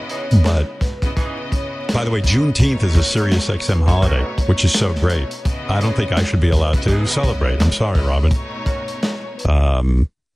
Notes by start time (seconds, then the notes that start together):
Already playing: C#3 B3 E4 D#5
0.09 E3 D#4 G#4 C#5, closed hi-hat
0.31 closed hi-hat
0.46 snare, closed hi-hat
0.81 B4, kick, snare, closed hi-hat
1.02 C#3 B3 E4 D#5, kick, closed hi-hat
1.16 C#3 E3 B3 D#4 E4 G#4 D#5, kick, closed hi-hat
1.52 C#5, kick, closed hi-hat
1.89 snare, closed hi-hat
2.22 C#3 B3 E4 D#5, kick, closed hi-hat
2.58 B2 A3 D#4 C#5, kick, closed hi-hat
2.95 D#3 C#4 F#4 C#5, kick, closed hi-hat
3.17 closed hi-hat
3.32 snare, closed hi-hat
3.67 B4, closed hi-hat
3.85 B2 A3 D#4 C#5, kick
3.89 closed hi-hat
4.00 B2 D#3 A3 C#4 D#4 F#4 C#5, kick, closed hi-hat
4.38 C#5, kick, closed hi-hat
4.74 snare, closed hi-hat
4.95 snare
5.09 B2 A3 D#4 C#5, closed hi-hat
5.31 closed hi-hat
5.42 C#3 B3 E4 D#5, kick, closed hi-hat
5.80 E3 D#4 G#4 C#5, closed hi-hat
6.17 snare, closed hi-hat
6.52 B4, kick, snare, closed hi-hat
6.73 C#3 B3 E4 D#5, kick, closed hi-hat
6.88 C#3 E3 B3 D#4 E4 G#4 D#5, kick, closed hi-hat
7.23 C#5, kick, closed hi-hat
7.60 snare, closed hi-hat
7.94 C#3 B3 E4 D#5, kick, open hi-hat
8.29 B2 A3 D#4 C#5, kick, closed hi-hat
8.66 D#3 C#4 F#4 C#5, kick, closed hi-hat
8.88 closed hi-hat
9.03 snare, closed hi-hat
9.38 B4, closed hi-hat